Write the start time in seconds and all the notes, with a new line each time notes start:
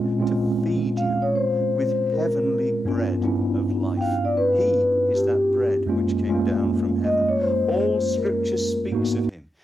Already playing: A#2 G#3 C4 C#4 F4
0.19 A#2 G#3 C4 C#4 F4
0.97 F5
1.22 C#5
1.35 C5
2.12 A#4
2.85 G2 B3 C#4 D4 F4
3.21 G2 B3 C#4 D4 E4
3.97 F5 G5
4.25 D5
4.37 B4
5.14 G4
5.86 F#2 G#3 A#3 C#4 F4
6.26 F#2 G#3 A3 C#4 F4
6.34 A#3
7.04 D#5
7.29 C#5
7.42 C5
8.17 A#4
8.91 G#2 A#3 B3 D#4 F#4